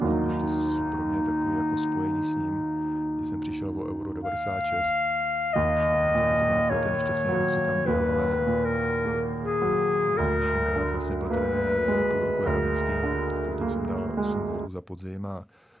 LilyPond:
<<
  \new Staff \with { instrumentName = "Clarinet" } { \time 4/4 \key ees \minor \tempo 4 = 51 ees'2. f''4 | ees''4 des''4 \tuplet 3/2 { ces''4 bes'8~ bes'8 aes'4 } | bes'8. r16 ces''4 bes'4 r4 | }
  \new Staff \with { instrumentName = "Grand piano" } { \clef bass \time 4/4 \key ees \minor <ees, ges bes ees'>1 | ees,8 bes,8 bes8 ges8 ees,8 bes,8 bes8 ges8 | d,8 d8 bes8 aes8 d,8 d8 bes8 aes8 | }
>>